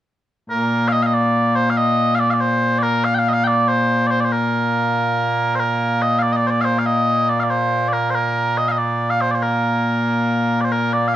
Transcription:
0.50 11.15 A#2 medium
0.50 11.15 A#3 medium
0.50 0.88 A#4 medium
0.88 0.92 F5 loud
0.92 1.03 D#5 loud
1.03 1.14 D#5 medium
1.03 1.06 F5 medium
1.14 1.56 D5 loud
1.56 1.70 C5 medium
1.70 1.77 F5 medium
1.77 2.15 D#5 loud
2.15 2.19 F5 loud
2.19 2.30 D5 loud
2.30 2.41 D5 medium
2.30 2.34 F5 medium
2.41 2.79 C5 medium
2.79 3.04 A#4 medium
2.79 2.83 D5 medium
3.04 3.15 F5 loud
3.15 3.19 G5 medium
3.19 3.29 F5 loud
3.29 3.33 D#5 medium
3.33 3.44 F5 loud
3.44 3.68 D5 loud
3.44 3.47 G5 loud
3.68 4.07 C5 medium
4.07 4.21 C5 medium
4.07 4.11 D5 medium
4.21 4.25 D5 medium
4.25 4.32 C5 medium
4.32 5.55 A#4 medium
5.55 5.59 C5 medium
5.59 6.02 A#4 medium
6.02 6.19 D#5 medium
6.19 6.32 D5 loud
6.19 6.22 F5 loud
6.32 6.47 D5 loud
6.32 6.36 D#5 medium
6.47 6.50 C5 medium
6.47 6.61 D5 medium
6.61 6.79 C5 medium
6.61 6.65 F5 medium
6.79 6.86 F5 medium
6.86 7.29 D#5 medium
7.29 7.40 D5 medium
7.40 7.50 D5 medium
7.40 7.43 F5 medium
7.50 7.89 C5 medium
7.89 7.93 D5 medium
7.93 8.10 A#4 medium
8.10 8.15 C5 medium
8.15 8.58 A#4 medium
8.58 8.68 D#5 medium
8.68 8.78 D#5 medium
8.68 8.71 F5 medium
8.78 9.10 D5 medium
9.10 9.21 F5 medium
9.21 9.31 C5 medium
9.31 9.42 C5 medium
9.31 9.35 D5 medium
9.42 10.61 A#4 medium
10.61 10.72 C5 medium
10.61 10.65 D5 medium
10.72 10.93 A#4 medium
10.93 11.08 D5 medium
11.08 11.14 F5 medium

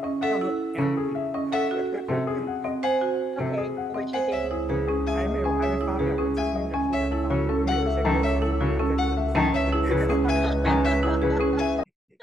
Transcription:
0.03 0.28 C#4 medium
0.03 0.28 D#5 medium
0.21 0.47 A4 medium
0.21 0.36 E5 medium
0.21 0.46 F#5 medium
0.41 0.65 E4 medium
0.78 0.92 C#3 medium
0.78 1.02 C#4 medium
0.78 1.02 A4 medium
0.97 1.21 G#4 medium
1.15 1.39 E5 medium
1.34 1.58 C#4 medium
1.34 1.58 D#5 medium
1.52 1.77 A4 medium
1.52 1.67 E5 medium
1.52 1.77 F#5 medium
1.71 1.95 F#4 medium
2.09 2.23 C3 medium
2.09 2.33 C4 medium
2.09 2.33 A4 medium
2.27 2.51 G#4 medium
2.47 2.70 F#5 medium
2.64 2.89 C4 medium
2.64 2.89 D#5 medium
2.83 3.07 C5 medium
2.83 2.97 F#5 medium
2.83 3.08 G#5 medium
3.01 3.26 F#4 medium
3.39 3.53 C3 medium
3.39 3.63 C4 soft
3.39 3.63 A4 medium
3.58 3.82 G#4 medium
3.77 4.01 F#5 soft
3.94 4.19 C4 soft
3.94 4.19 D#5 soft
4.13 4.38 C5 medium
4.13 4.27 F#5 medium
4.13 4.38 G#5 medium
4.32 6.81 C#2 medium
4.32 6.71 G#4 medium
4.32 4.56 C#5 medium
4.32 4.46 E5 medium
4.51 4.75 E4 medium
4.51 4.75 G#4 medium
4.69 4.83 C#3 medium
4.69 4.94 G#4 medium
4.69 4.94 B4 soft
4.87 5.12 C#4 medium
4.87 5.12 G#4 medium
5.06 5.31 E5 medium
5.06 5.21 G#5 medium
5.26 5.50 D#5 soft
5.44 5.68 C#4 medium
5.44 5.69 G#5 medium
5.62 5.87 C#5 medium
5.62 5.76 E5 medium
5.81 6.05 E4 medium
5.81 6.06 G#4 medium
5.99 6.14 C#3 medium
5.99 6.24 G#4 medium
5.99 6.24 B4 soft
6.18 6.43 C#4 medium
6.18 6.43 G#4 medium
6.37 6.61 E5 medium
6.37 6.51 G#5 medium
6.56 6.80 D#5 soft
6.74 6.98 C#4 medium
6.74 6.98 G#5 medium
6.92 9.42 C#2 medium
6.92 9.31 A4 medium
6.92 7.17 C#5 medium
6.92 7.07 E5 medium
7.11 7.36 E4 medium
7.11 7.36 A4 medium
7.30 7.44 C#3 medium
7.30 7.55 F#4 medium
7.30 7.54 C#5 medium
7.49 7.73 C#4 medium
7.49 7.73 A4 medium
7.67 7.81 F#5 medium
7.67 7.92 F#5 medium
7.86 8.10 E5 medium
8.05 8.19 D#3 medium
8.05 8.29 C#4 medium
8.05 8.29 A5 medium
8.23 8.48 C#5 medium
8.23 8.37 E5 medium
8.42 8.66 E4 medium
8.42 8.66 A4 medium
8.61 8.75 C#3 medium
8.61 8.85 F#4 medium
8.61 8.85 C#5 medium
8.80 9.04 C#4 medium
8.80 9.04 A4 medium
8.98 9.12 F#5 medium
8.98 9.22 F#5 medium
9.17 9.41 E5 medium
9.35 9.49 D#3 medium
9.35 9.60 C#4 medium
9.35 9.60 A5 medium
9.54 11.83 C#2 medium
9.54 11.83 B4 medium
9.54 9.78 C#5 medium
9.54 9.68 E5 medium
9.73 9.97 E4 medium
9.73 9.97 G#4 medium
9.90 10.05 C#3 medium
9.90 10.15 G#4 medium
9.90 10.15 B4 medium
10.09 10.34 C#4 medium
10.09 10.34 G#4 medium
10.28 10.52 E5 medium
10.28 10.43 G#5 medium
10.48 10.71 D#5 medium
10.65 10.79 D#3 medium
10.65 10.90 C#4 medium
10.65 10.90 G#5 medium
10.85 11.09 C#5 medium
10.85 10.98 E5 medium
11.03 11.27 E4 medium
11.03 11.28 G#4 medium
11.22 11.36 C#3 medium
11.22 11.46 G#4 medium
11.22 11.46 B4 medium
11.40 11.65 C#4 medium
11.40 11.64 G#4 medium
11.59 11.83 E5 medium
11.59 11.73 G#5 medium
11.79 11.83 D#5 medium

